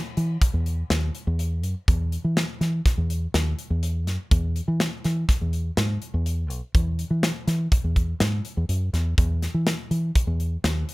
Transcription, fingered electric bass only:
0, 0, Header, 1, 2, 480
1, 0, Start_track
1, 0, Key_signature, 4, "major"
1, 0, Tempo, 487013
1, 1852, Time_signature, 5, 2, 24, 8
1, 10777, End_track
2, 0, Start_track
2, 0, Title_t, "Fingered electric bass"
2, 0, Program_c, 0, 33
2, 169, Note_on_c, 0, 52, 81
2, 357, Note_off_c, 0, 52, 0
2, 528, Note_on_c, 0, 40, 69
2, 810, Note_off_c, 0, 40, 0
2, 888, Note_on_c, 0, 39, 89
2, 1077, Note_off_c, 0, 39, 0
2, 1252, Note_on_c, 0, 40, 85
2, 1616, Note_off_c, 0, 40, 0
2, 1616, Note_on_c, 0, 42, 79
2, 1708, Note_off_c, 0, 42, 0
2, 1854, Note_on_c, 0, 40, 80
2, 2134, Note_off_c, 0, 40, 0
2, 2212, Note_on_c, 0, 52, 73
2, 2399, Note_off_c, 0, 52, 0
2, 2570, Note_on_c, 0, 52, 81
2, 2758, Note_off_c, 0, 52, 0
2, 2932, Note_on_c, 0, 40, 71
2, 3213, Note_off_c, 0, 40, 0
2, 3294, Note_on_c, 0, 39, 94
2, 3480, Note_off_c, 0, 39, 0
2, 3650, Note_on_c, 0, 40, 86
2, 4009, Note_off_c, 0, 40, 0
2, 4009, Note_on_c, 0, 42, 79
2, 4104, Note_off_c, 0, 42, 0
2, 4254, Note_on_c, 0, 40, 88
2, 4534, Note_off_c, 0, 40, 0
2, 4611, Note_on_c, 0, 52, 80
2, 4798, Note_off_c, 0, 52, 0
2, 4978, Note_on_c, 0, 52, 83
2, 5162, Note_off_c, 0, 52, 0
2, 5336, Note_on_c, 0, 40, 70
2, 5614, Note_off_c, 0, 40, 0
2, 5689, Note_on_c, 0, 44, 92
2, 5877, Note_off_c, 0, 44, 0
2, 6050, Note_on_c, 0, 40, 83
2, 6409, Note_off_c, 0, 40, 0
2, 6409, Note_on_c, 0, 35, 83
2, 6503, Note_off_c, 0, 35, 0
2, 6651, Note_on_c, 0, 40, 77
2, 6931, Note_off_c, 0, 40, 0
2, 7003, Note_on_c, 0, 52, 74
2, 7192, Note_off_c, 0, 52, 0
2, 7366, Note_on_c, 0, 52, 87
2, 7554, Note_off_c, 0, 52, 0
2, 7729, Note_on_c, 0, 40, 73
2, 8009, Note_off_c, 0, 40, 0
2, 8090, Note_on_c, 0, 44, 90
2, 8276, Note_off_c, 0, 44, 0
2, 8448, Note_on_c, 0, 40, 81
2, 8557, Note_off_c, 0, 40, 0
2, 8563, Note_on_c, 0, 42, 73
2, 8782, Note_off_c, 0, 42, 0
2, 8804, Note_on_c, 0, 40, 75
2, 9022, Note_off_c, 0, 40, 0
2, 9048, Note_on_c, 0, 40, 87
2, 9328, Note_off_c, 0, 40, 0
2, 9406, Note_on_c, 0, 52, 72
2, 9594, Note_off_c, 0, 52, 0
2, 9765, Note_on_c, 0, 52, 76
2, 9953, Note_off_c, 0, 52, 0
2, 10124, Note_on_c, 0, 40, 73
2, 10406, Note_off_c, 0, 40, 0
2, 10487, Note_on_c, 0, 39, 91
2, 10675, Note_off_c, 0, 39, 0
2, 10777, End_track
0, 0, End_of_file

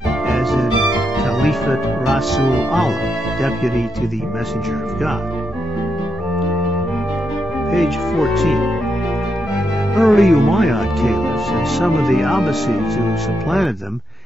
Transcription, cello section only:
0, 0, Header, 1, 2, 480
1, 0, Start_track
1, 0, Key_signature, -1, "minor"
1, 0, Tempo, 447094
1, 55, Time_signature, 6, 3, 24, 8
1, 2456, Tempo, 471328
1, 4856, Tempo, 438917
1, 12056, Tempo, 445104
1, 13496, Tempo, 467290
1, 14616, End_track
2, 0, Start_track
2, 0, Title_t, "Cello section"
2, 0, Program_c, 0, 48
2, 50, Note_on_c, 0, 38, 72
2, 136, Note_off_c, 0, 38, 0
2, 291, Note_on_c, 0, 38, 62
2, 377, Note_off_c, 0, 38, 0
2, 531, Note_on_c, 0, 38, 67
2, 616, Note_off_c, 0, 38, 0
2, 774, Note_on_c, 0, 43, 75
2, 860, Note_off_c, 0, 43, 0
2, 1011, Note_on_c, 0, 43, 72
2, 1097, Note_off_c, 0, 43, 0
2, 1251, Note_on_c, 0, 43, 73
2, 1337, Note_off_c, 0, 43, 0
2, 1494, Note_on_c, 0, 45, 63
2, 1580, Note_off_c, 0, 45, 0
2, 1725, Note_on_c, 0, 45, 57
2, 1811, Note_off_c, 0, 45, 0
2, 1963, Note_on_c, 0, 45, 61
2, 2049, Note_off_c, 0, 45, 0
2, 2208, Note_on_c, 0, 50, 64
2, 2293, Note_off_c, 0, 50, 0
2, 2452, Note_on_c, 0, 50, 62
2, 2534, Note_off_c, 0, 50, 0
2, 2693, Note_on_c, 0, 50, 62
2, 2775, Note_off_c, 0, 50, 0
2, 2941, Note_on_c, 0, 45, 57
2, 3023, Note_off_c, 0, 45, 0
2, 3184, Note_on_c, 0, 45, 51
2, 3265, Note_off_c, 0, 45, 0
2, 3429, Note_on_c, 0, 45, 58
2, 3510, Note_off_c, 0, 45, 0
2, 3667, Note_on_c, 0, 45, 53
2, 3749, Note_off_c, 0, 45, 0
2, 3913, Note_on_c, 0, 45, 54
2, 3994, Note_off_c, 0, 45, 0
2, 4158, Note_on_c, 0, 45, 61
2, 4239, Note_off_c, 0, 45, 0
2, 4394, Note_on_c, 0, 53, 50
2, 4476, Note_off_c, 0, 53, 0
2, 4625, Note_on_c, 0, 55, 45
2, 4850, Note_off_c, 0, 55, 0
2, 4853, Note_on_c, 0, 57, 52
2, 5095, Note_on_c, 0, 55, 60
2, 5099, Note_off_c, 0, 57, 0
2, 5342, Note_off_c, 0, 55, 0
2, 5343, Note_on_c, 0, 57, 53
2, 5585, Note_on_c, 0, 58, 53
2, 5588, Note_off_c, 0, 57, 0
2, 5672, Note_off_c, 0, 58, 0
2, 5827, Note_on_c, 0, 59, 55
2, 6067, Note_off_c, 0, 59, 0
2, 6070, Note_on_c, 0, 57, 50
2, 6310, Note_on_c, 0, 55, 51
2, 6315, Note_off_c, 0, 57, 0
2, 6398, Note_off_c, 0, 55, 0
2, 6557, Note_on_c, 0, 53, 54
2, 7266, Note_off_c, 0, 53, 0
2, 7279, Note_on_c, 0, 58, 65
2, 7514, Note_off_c, 0, 58, 0
2, 7515, Note_on_c, 0, 60, 56
2, 7751, Note_off_c, 0, 60, 0
2, 7756, Note_on_c, 0, 62, 65
2, 7844, Note_off_c, 0, 62, 0
2, 7999, Note_on_c, 0, 60, 67
2, 8087, Note_off_c, 0, 60, 0
2, 8234, Note_on_c, 0, 62, 62
2, 8470, Note_off_c, 0, 62, 0
2, 8479, Note_on_c, 0, 64, 73
2, 8710, Note_off_c, 0, 64, 0
2, 8714, Note_on_c, 0, 66, 82
2, 8949, Note_off_c, 0, 66, 0
2, 8953, Note_on_c, 0, 62, 71
2, 9184, Note_off_c, 0, 62, 0
2, 9184, Note_on_c, 0, 60, 72
2, 9414, Note_on_c, 0, 58, 83
2, 9415, Note_off_c, 0, 60, 0
2, 10127, Note_off_c, 0, 58, 0
2, 10128, Note_on_c, 0, 55, 81
2, 10362, Note_off_c, 0, 55, 0
2, 10369, Note_on_c, 0, 57, 68
2, 10604, Note_off_c, 0, 57, 0
2, 10608, Note_on_c, 0, 58, 71
2, 10695, Note_off_c, 0, 58, 0
2, 10849, Note_on_c, 0, 55, 91
2, 10936, Note_off_c, 0, 55, 0
2, 11089, Note_on_c, 0, 57, 70
2, 11325, Note_off_c, 0, 57, 0
2, 11331, Note_on_c, 0, 58, 72
2, 11419, Note_off_c, 0, 58, 0
2, 11570, Note_on_c, 0, 57, 77
2, 11657, Note_off_c, 0, 57, 0
2, 11809, Note_on_c, 0, 58, 66
2, 11896, Note_off_c, 0, 58, 0
2, 12051, Note_on_c, 0, 60, 71
2, 12138, Note_off_c, 0, 60, 0
2, 12291, Note_on_c, 0, 58, 78
2, 12529, Note_off_c, 0, 58, 0
2, 12533, Note_on_c, 0, 60, 69
2, 12619, Note_off_c, 0, 60, 0
2, 12776, Note_on_c, 0, 62, 72
2, 13009, Note_off_c, 0, 62, 0
2, 13012, Note_on_c, 0, 55, 71
2, 13250, Note_on_c, 0, 57, 59
2, 13252, Note_off_c, 0, 55, 0
2, 13493, Note_on_c, 0, 58, 67
2, 13494, Note_off_c, 0, 57, 0
2, 13729, Note_off_c, 0, 58, 0
2, 13729, Note_on_c, 0, 57, 59
2, 14212, Note_on_c, 0, 52, 52
2, 14213, Note_off_c, 0, 57, 0
2, 14450, Note_on_c, 0, 50, 43
2, 14454, Note_off_c, 0, 52, 0
2, 14616, Note_off_c, 0, 50, 0
2, 14616, End_track
0, 0, End_of_file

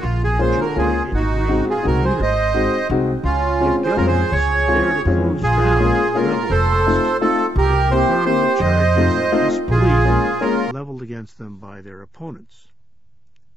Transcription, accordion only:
0, 0, Header, 1, 2, 480
1, 0, Start_track
1, 0, Key_signature, -5, "major"
1, 0, Tempo, 359281
1, 51, Time_signature, 3, 2, 24, 8
1, 7248, Key_signature, -5, "minor"
1, 8211, Tempo, 355030
1, 14383, End_track
2, 0, Start_track
2, 0, Title_t, "Accordion"
2, 0, Program_c, 0, 21
2, 569, Note_on_c, 0, 68, 62
2, 792, Note_off_c, 0, 68, 0
2, 797, Note_on_c, 0, 66, 50
2, 1006, Note_off_c, 0, 66, 0
2, 1029, Note_on_c, 0, 65, 51
2, 1370, Note_off_c, 0, 65, 0
2, 1534, Note_on_c, 0, 63, 67
2, 2207, Note_off_c, 0, 63, 0
2, 2266, Note_on_c, 0, 65, 56
2, 2462, Note_off_c, 0, 65, 0
2, 2494, Note_on_c, 0, 66, 59
2, 2713, Note_off_c, 0, 66, 0
2, 2745, Note_on_c, 0, 68, 67
2, 2937, Note_off_c, 0, 68, 0
2, 2970, Note_on_c, 0, 72, 82
2, 3841, Note_off_c, 0, 72, 0
2, 4343, Note_on_c, 0, 61, 62
2, 5026, Note_off_c, 0, 61, 0
2, 5147, Note_on_c, 0, 68, 68
2, 5295, Note_off_c, 0, 68, 0
2, 5305, Note_on_c, 0, 65, 59
2, 5423, Note_off_c, 0, 65, 0
2, 5436, Note_on_c, 0, 68, 74
2, 5758, Note_off_c, 0, 68, 0
2, 5807, Note_on_c, 0, 68, 66
2, 6716, Note_off_c, 0, 68, 0
2, 7275, Note_on_c, 0, 65, 64
2, 8173, Note_off_c, 0, 65, 0
2, 8230, Note_on_c, 0, 65, 61
2, 8670, Note_off_c, 0, 65, 0
2, 8703, Note_on_c, 0, 69, 84
2, 9597, Note_off_c, 0, 69, 0
2, 9671, Note_on_c, 0, 65, 62
2, 9997, Note_off_c, 0, 65, 0
2, 10143, Note_on_c, 0, 67, 84
2, 10575, Note_off_c, 0, 67, 0
2, 10632, Note_on_c, 0, 67, 78
2, 11056, Note_off_c, 0, 67, 0
2, 11090, Note_on_c, 0, 67, 66
2, 11524, Note_off_c, 0, 67, 0
2, 11556, Note_on_c, 0, 72, 89
2, 12726, Note_off_c, 0, 72, 0
2, 13034, Note_on_c, 0, 65, 76
2, 13934, Note_off_c, 0, 65, 0
2, 13981, Note_on_c, 0, 65, 70
2, 14383, Note_off_c, 0, 65, 0
2, 14383, End_track
0, 0, End_of_file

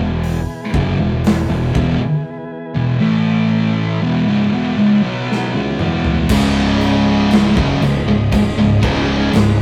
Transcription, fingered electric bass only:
0, 0, Header, 1, 3, 480
1, 0, Start_track
1, 0, Key_signature, 4, "minor"
1, 0, Tempo, 1011804
1, 1069, Time_signature, 4, 2, 24, 8
1, 4563, End_track
2, 0, Start_track
2, 0, Title_t, "Fingered electric bass"
2, 0, Program_c, 0, 33
2, 0, Note_on_c, 0, 28, 82
2, 212, Note_off_c, 0, 28, 0
2, 349, Note_on_c, 0, 30, 84
2, 460, Note_off_c, 0, 30, 0
2, 468, Note_on_c, 0, 28, 78
2, 692, Note_off_c, 0, 28, 0
2, 706, Note_on_c, 0, 28, 80
2, 819, Note_off_c, 0, 28, 0
2, 831, Note_on_c, 0, 28, 87
2, 942, Note_off_c, 0, 28, 0
2, 2989, Note_on_c, 0, 25, 100
2, 3569, Note_off_c, 0, 25, 0
2, 3591, Note_on_c, 0, 30, 92
2, 3701, Note_off_c, 0, 30, 0
2, 3706, Note_on_c, 0, 25, 80
2, 3817, Note_off_c, 0, 25, 0
2, 3825, Note_on_c, 0, 25, 86
2, 3937, Note_off_c, 0, 25, 0
2, 3947, Note_on_c, 0, 25, 83
2, 4058, Note_off_c, 0, 25, 0
2, 4069, Note_on_c, 0, 25, 81
2, 4178, Note_off_c, 0, 25, 0
2, 4189, Note_on_c, 0, 25, 96
2, 4410, Note_off_c, 0, 25, 0
2, 4428, Note_on_c, 0, 25, 86
2, 4563, Note_off_c, 0, 25, 0
2, 4563, End_track
3, 0, Start_track
3, 0, Title_t, "Muted fingered electric bass strokes"
3, 954, Note_on_c, 9, 29, 38
3, 1002, Note_off_c, 9, 29, 0
3, 4563, End_track
0, 0, End_of_file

